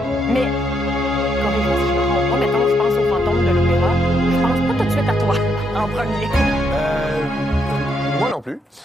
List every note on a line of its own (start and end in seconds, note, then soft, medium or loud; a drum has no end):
0.04 3.16 C#2 soft
0.04 1.45 C#4 medium
0.04 3.15 G#4 soft
0.04 3.16 C#5 soft
0.04 3.16 F5 soft
1.62 2.40 F4 medium
2.38 3.19 G#4 medium
3.18 4.77 F1 medium
3.18 4.77 F2 medium
3.18 3.96 F4 medium
3.18 6.10 G#4 soft
3.18 4.77 C5 soft
3.22 4.75 F5 soft
3.96 4.74 C4 medium
4.76 6.11 G#1 soft
4.76 6.10 G#2 soft
4.76 6.08 G#3 soft
4.76 6.11 B4 soft
4.76 6.05 D#5 soft
6.09 6.32 A#5 soft
6.32 6.83 C#2 medium
6.32 8.32 C#3 medium
6.32 8.32 G#3 soft
6.32 8.32 C#4 soft
6.32 8.32 F4 medium
6.32 8.32 C#5 medium
6.32 taiko soft
6.32 impact soft
6.32 triangle soft
6.36 7.88 G#5 medium
6.87 6.96 C#4 soft
6.87 6.96 F4 soft
7.51 taiko soft
7.64 7.73 C#4 soft
7.64 7.73 F4 soft
7.90 8.32 F5 medium